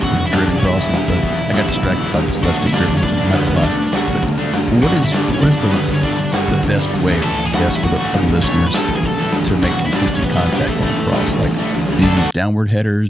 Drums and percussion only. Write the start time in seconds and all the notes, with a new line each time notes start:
0.02 kick, open hi-hat
0.18 open hi-hat
0.32 snare, open hi-hat
0.48 kick, open hi-hat
0.63 kick, open hi-hat
0.78 open hi-hat
0.93 snare, open hi-hat
1.08 kick, open hi-hat
1.23 kick, open hi-hat
1.39 open hi-hat
1.54 snare, open hi-hat
1.69 kick, open hi-hat
1.83 kick, open hi-hat
1.98 open hi-hat
2.14 snare, open hi-hat
2.28 kick, open hi-hat
2.43 kick, crash
2.58 open hi-hat
2.73 snare, open hi-hat
2.88 kick, open hi-hat
3.03 kick, open hi-hat
3.18 open hi-hat
3.33 snare, open hi-hat
3.48 kick, open hi-hat
3.62 kick, open hi-hat
3.77 open hi-hat
3.92 snare, open hi-hat
4.08 kick, open hi-hat
4.23 kick, open hi-hat
4.38 open hi-hat
4.53 snare, open hi-hat
4.68 kick, open hi-hat
4.83 kick, open hi-hat
4.99 open hi-hat
5.14 snare, open hi-hat
5.28 kick, open hi-hat
5.43 kick, open hi-hat
5.59 open hi-hat
5.73 snare, open hi-hat
5.88 kick, open hi-hat
6.03 kick, open hi-hat
6.19 open hi-hat
6.33 snare, open hi-hat
6.48 kick, open hi-hat
6.63 kick, open hi-hat
6.78 open hi-hat
6.94 snare
7.08 floor tom
7.22 splash, crash
7.38 open hi-hat
7.53 snare, open hi-hat
7.68 kick, open hi-hat
7.84 kick, open hi-hat
7.98 open hi-hat
8.13 snare, open hi-hat
8.29 kick, open hi-hat
8.44 kick, open hi-hat
8.59 open hi-hat
8.74 snare, open hi-hat
8.89 kick, open hi-hat
9.03 kick, open hi-hat
9.18 open hi-hat
9.32 snare, open hi-hat
9.47 kick, open hi-hat
9.62 kick, open hi-hat
9.78 open hi-hat
9.92 snare, open hi-hat
10.07 kick, open hi-hat
10.22 kick, open hi-hat
10.37 open hi-hat
10.52 snare, open hi-hat
10.68 kick, open hi-hat
10.82 kick, open hi-hat
10.98 open hi-hat
11.12 snare, open hi-hat
11.28 kick, open hi-hat
11.43 kick, open hi-hat
11.57 open hi-hat
11.73 snare
11.89 snare
12.03 kick, crash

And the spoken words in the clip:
you know, driven crosses. But I got distracted by this left stick dribbling. I'm not going to lie. But what is what is the the best way, I guess, for the for the listeners to make consistent contact on a cross? Like, do you use downward headers?